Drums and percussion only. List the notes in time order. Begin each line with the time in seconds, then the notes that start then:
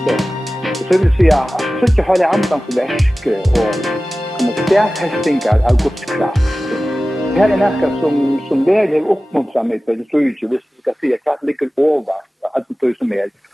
0.09 closed hi-hat
0.19 snare, closed hi-hat
0.47 closed hi-hat
0.75 closed hi-hat
0.93 closed hi-hat
1.03 kick
1.21 kick
1.31 snare, closed hi-hat
1.48 closed hi-hat
1.59 closed hi-hat
1.87 kick, closed hi-hat
2.15 closed hi-hat
2.33 closed hi-hat
2.43 snare, closed hi-hat
2.71 closed hi-hat
2.99 kick, closed hi-hat
3.17 closed hi-hat
3.45 kick, closed hi-hat
3.55 snare, closed hi-hat
3.73 closed hi-hat
3.84 closed hi-hat
4.11 closed hi-hat
4.39 closed hi-hat
4.57 closed hi-hat
4.67 snare
4.96 closed hi-hat
5.23 closed hi-hat
5.41 closed hi-hat
5.52 kick
5.69 kick, closed hi-hat
5.79 snare, closed hi-hat
5.97 closed hi-hat
6.08 closed hi-hat
6.36 kick, crash